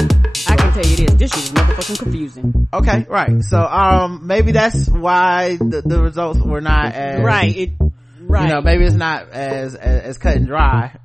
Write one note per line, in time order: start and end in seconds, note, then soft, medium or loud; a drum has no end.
0.10 kick loud
0.10 closed hi-hat medium
0.24 cross-stick medium
0.35 open hi-hat loud
0.49 0.56 D#2 medium
0.49 closed hi-hat medium
0.59 0.69 D#2 medium
0.59 kick loud
0.59 cross-stick medium
0.59 clap loud
0.59 closed hi-hat medium
0.83 0.93 C#2 medium
0.83 open hi-hat loud
0.97 1.05 D#1 loud
0.97 closed hi-hat medium
1.08 1.17 G#2 loud
1.08 kick loud
1.08 closed hi-hat medium
1.32 clap medium
1.32 open hi-hat loud
1.46 closed hi-hat medium
1.57 kick loud
1.57 clap loud
1.57 closed hi-hat medium
1.71 cross-stick medium
1.81 open hi-hat loud
1.95 closed hi-hat medium
2.06 2.15 B1 loud
2.44 2.51 B1 medium
2.54 2.64 B1 medium
2.79 2.88 A#1 medium
2.92 3.00 A#2 medium
3.28 3.41 A#2 medium
3.42 3.50 G#2 soft
3.52 3.62 G#2 medium
3.77 3.88 D#2 soft
3.90 3.98 D#2 medium
4.39 4.46 D#2 medium
4.50 4.59 D#2 medium
4.74 4.83 C#2 medium
4.87 4.95 D#1 medium
5.61 5.71 A#2 medium
5.61 cross-stick medium
5.71 5.82 D#2 soft
5.85 5.93 D#2 medium
5.96 6.05 B1 medium
6.34 6.41 B1 medium
6.45 6.54 B1 medium
6.69 6.78 A#1 medium
6.83 6.90 A#2 medium
7.18 7.31 A#2 medium
7.32 7.40 G#2 soft
7.42 7.52 G#2 medium
7.66 7.78 D#2 soft
7.80 7.88 D#2 loud
8.29 8.37 D#2 medium
8.40 8.49 D#2 medium
8.64 8.74 C#2 medium
8.78 8.85 D#1 medium
8.89 8.98 G#2 loud
9.51 cross-stick medium
9.86 9.96 B1 loud
10.24 10.32 B1 medium
10.35 10.44 B1 medium
10.59 10.69 A#1 medium
10.73 10.80 A#2 medium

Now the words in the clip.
I can ahead. tell you this. This shit is motherfucking confusing. Okay, right. So, um, maybe that's why the, the results were not as right. It right. You know, maybe it's not as as, as cut and dry.